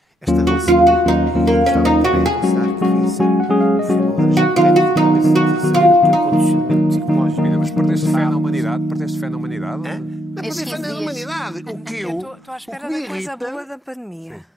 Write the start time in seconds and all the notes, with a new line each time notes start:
0.27 D#2 F#3 A#3 C#4 F4
0.47 F#4
0.67 D#2 F#3 A#3 C#4 F4
0.87 F#4
1.05 D#2 F#3 A#3 C#4 D#4 F4
1.35 D#2 F#3 A#3 C#4 F4
1.47 A#3
1.66 C#4
1.75 D#2 F#3 A#3 C#4 F4
1.85 D#4
2.04 F#4
2.14 D#2 F#3 A#3 C#4 F4
2.26 G#4
2.42 F#3 G#3 C#4 F#4
2.81 F#3 G#3 C#4 F#4
3.20 F#3 G#3 C#4 F#4 G#5
3.40 F#5
3.49 F#3 G#3 C#4 G#4
3.61 F5
3.79 D#5
3.89 F#3 G#3 C#4 F#4
4.00 C#5
4.18 D#3 F#3 B3 D#4
4.37 F#4
4.56 D#3 F#3 B3 D#4 F4
4.76 F#4
4.96 D#3 F#3 B3 D#4
5.24 D#3 F#3 B3 D#4
5.36 F#4
5.63 D#3 F#3 B3 F#4
5.74 F4
6.02 D#3 F#3 B3 D#4
6.13 D#4
6.32 D#3 F#3 A#3 D#4
6.70 D#3 F#3 A#3 D#4
7.08 D#3 F#3 A#3 D#4
7.38 D#3 F#3 A#3 D#4
7.77 D#3 F#3 A#3 D#4
8.03 D#3 F#3 A#3
8.07 D#4